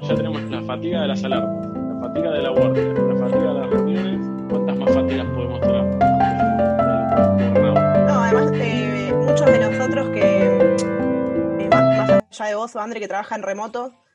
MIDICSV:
0, 0, Header, 1, 2, 480
1, 0, Start_track
1, 0, Key_signature, 0, "major"
1, 0, Tempo, 817439
1, 64, Time_signature, 6, 3, 24, 8
1, 1506, Tempo, 775194
1, 2466, Tempo, 767263
1, 5826, Tempo, 747198
1, 7568, End_track
2, 0, Start_track
2, 0, Title_t, "Felt piano"
2, 0, Program_c, 0, 0
2, 0, Control_c, 0, 64, 127
2, 0, Note_on_c, 0, 50, 34
2, 0, Note_on_c, 0, 55, 38
2, 0, Note_on_c, 0, 62, 40
2, 0, Note_on_c, 0, 71, 62
2, 0, Note_on_c, 0, 72, 74
2, 0, Note_on_c, 0, 74, 69
2, 54, Note_off_c, 0, 72, 0
2, 54, Note_on_c, 0, 72, 60
2, 61, Note_on_c, 0, 45, 49
2, 62, Note_off_c, 0, 50, 0
2, 75, Control_c, 0, 64, 0
2, 78, Note_off_c, 0, 55, 0
2, 79, Note_off_c, 0, 74, 0
2, 80, Note_off_c, 0, 62, 0
2, 80, Note_off_c, 0, 71, 0
2, 187, Control_c, 0, 64, 127
2, 303, Note_on_c, 0, 52, 34
2, 541, Note_on_c, 0, 55, 35
2, 683, Note_off_c, 0, 52, 0
2, 771, Note_on_c, 0, 76, 60
2, 772, Note_off_c, 0, 72, 0
2, 782, Note_on_c, 0, 52, 37
2, 924, Note_off_c, 0, 55, 0
2, 1028, Note_on_c, 0, 60, 33
2, 1169, Note_off_c, 0, 52, 0
2, 1264, Note_off_c, 0, 76, 0
2, 1265, Note_on_c, 0, 74, 58
2, 1275, Note_on_c, 0, 52, 31
2, 1386, Note_on_c, 0, 71, 56
2, 1388, Note_off_c, 0, 74, 0
2, 1416, Note_off_c, 0, 60, 0
2, 1480, Note_off_c, 0, 45, 0
2, 1504, Note_off_c, 0, 71, 0
2, 1506, Note_on_c, 0, 72, 86
2, 1509, Note_off_c, 0, 52, 0
2, 1514, Note_on_c, 0, 48, 62
2, 1515, Control_c, 0, 64, 0
2, 1607, Control_c, 0, 64, 127
2, 1626, Note_off_c, 0, 72, 0
2, 1630, Note_on_c, 0, 69, 69
2, 1747, Note_off_c, 0, 69, 0
2, 1750, Note_on_c, 0, 71, 80
2, 1761, Note_on_c, 0, 55, 46
2, 1976, Note_on_c, 0, 72, 76
2, 1987, Note_off_c, 0, 71, 0
2, 1989, Note_on_c, 0, 60, 47
2, 2137, Note_off_c, 0, 55, 0
2, 2216, Note_on_c, 0, 69, 74
2, 2221, Note_off_c, 0, 72, 0
2, 2228, Note_on_c, 0, 55, 45
2, 2237, Control_c, 0, 64, 0
2, 2352, Control_c, 0, 64, 127
2, 2372, Note_off_c, 0, 60, 0
2, 2474, Note_on_c, 0, 64, 46
2, 2610, Note_off_c, 0, 55, 0
2, 2699, Note_off_c, 0, 69, 0
2, 2704, Note_on_c, 0, 71, 61
2, 2715, Note_on_c, 0, 55, 41
2, 2851, Note_off_c, 0, 64, 0
2, 2920, Note_off_c, 0, 48, 0
2, 2936, Note_on_c, 0, 72, 86
2, 2941, Note_off_c, 0, 71, 0
2, 2946, Note_off_c, 0, 55, 0
2, 2947, Note_on_c, 0, 41, 61
2, 2952, Control_c, 0, 64, 0
2, 3058, Control_c, 0, 64, 127
2, 3183, Note_on_c, 0, 48, 46
2, 3409, Note_on_c, 0, 74, 81
2, 3412, Note_off_c, 0, 72, 0
2, 3421, Note_on_c, 0, 55, 48
2, 3561, Note_off_c, 0, 48, 0
2, 3651, Note_on_c, 0, 77, 94
2, 3653, Note_off_c, 0, 74, 0
2, 3658, Note_on_c, 0, 48, 48
2, 3668, Control_c, 0, 64, 0
2, 3772, Control_c, 0, 64, 127
2, 3772, Note_on_c, 0, 79, 78
2, 3775, Note_off_c, 0, 77, 0
2, 3805, Note_off_c, 0, 55, 0
2, 3893, Note_on_c, 0, 77, 81
2, 3897, Note_off_c, 0, 79, 0
2, 3905, Note_on_c, 0, 57, 47
2, 4013, Note_on_c, 0, 74, 77
2, 4019, Note_off_c, 0, 77, 0
2, 4048, Note_off_c, 0, 48, 0
2, 4139, Note_off_c, 0, 74, 0
2, 4139, Note_on_c, 0, 76, 80
2, 4149, Note_on_c, 0, 48, 45
2, 4292, Note_off_c, 0, 57, 0
2, 4334, Note_off_c, 0, 76, 0
2, 4344, Note_on_c, 0, 76, 70
2, 4363, Note_off_c, 0, 41, 0
2, 4375, Note_on_c, 0, 74, 87
2, 4385, Note_on_c, 0, 43, 62
2, 4386, Note_off_c, 0, 76, 0
2, 4388, Note_off_c, 0, 48, 0
2, 4398, Control_c, 0, 64, 0
2, 4497, Control_c, 0, 64, 127
2, 4617, Note_on_c, 0, 72, 87
2, 4619, Note_off_c, 0, 74, 0
2, 4630, Note_on_c, 0, 50, 54
2, 4739, Note_off_c, 0, 72, 0
2, 4745, Note_on_c, 0, 76, 86
2, 4862, Note_on_c, 0, 74, 86
2, 4863, Note_off_c, 0, 76, 0
2, 4872, Note_on_c, 0, 55, 49
2, 5007, Note_off_c, 0, 50, 0
2, 5093, Note_on_c, 0, 69, 91
2, 5099, Note_off_c, 0, 74, 0
2, 5104, Note_on_c, 0, 50, 46
2, 5109, Control_c, 0, 64, 0
2, 5215, Control_c, 0, 64, 127
2, 5248, Note_off_c, 0, 55, 0
2, 5347, Note_on_c, 0, 59, 49
2, 5488, Note_off_c, 0, 50, 0
2, 5579, Note_on_c, 0, 71, 76
2, 5580, Note_off_c, 0, 69, 0
2, 5589, Note_on_c, 0, 50, 54
2, 5697, Note_on_c, 0, 74, 86
2, 5703, Note_off_c, 0, 71, 0
2, 5733, Note_off_c, 0, 59, 0
2, 5801, Note_off_c, 0, 43, 0
2, 5814, Note_on_c, 0, 72, 104
2, 5822, Note_off_c, 0, 74, 0
2, 5824, Note_on_c, 0, 45, 67
2, 5830, Note_off_c, 0, 50, 0
2, 5839, Control_c, 0, 64, 0
2, 5957, Control_c, 0, 64, 127
2, 6073, Note_on_c, 0, 52, 55
2, 6293, Note_on_c, 0, 74, 96
2, 6305, Note_off_c, 0, 72, 0
2, 6305, Note_on_c, 0, 55, 52
2, 6419, Note_on_c, 0, 71, 89
2, 6421, Note_off_c, 0, 74, 0
2, 6455, Note_off_c, 0, 52, 0
2, 6542, Note_on_c, 0, 72, 88
2, 6544, Note_off_c, 0, 71, 0
2, 6554, Note_on_c, 0, 52, 55
2, 6689, Note_off_c, 0, 55, 0
2, 6784, Note_off_c, 0, 72, 0
2, 6795, Note_on_c, 0, 60, 58
2, 6933, Note_off_c, 0, 52, 0
2, 7026, Note_on_c, 0, 52, 56
2, 7171, Note_off_c, 0, 60, 0
2, 7237, Note_off_c, 0, 45, 0
2, 7259, Note_on_c, 0, 76, 114
2, 7264, Note_off_c, 0, 52, 0
2, 7269, Note_on_c, 0, 48, 72
2, 7276, Control_c, 0, 64, 0
2, 7367, Control_c, 0, 64, 127
2, 7498, Note_on_c, 0, 74, 109
2, 7503, Note_off_c, 0, 76, 0
2, 7510, Note_on_c, 0, 55, 60
2, 7568, Note_off_c, 0, 48, 0
2, 7568, Note_off_c, 0, 55, 0
2, 7568, Note_off_c, 0, 74, 0
2, 7568, End_track
0, 0, End_of_file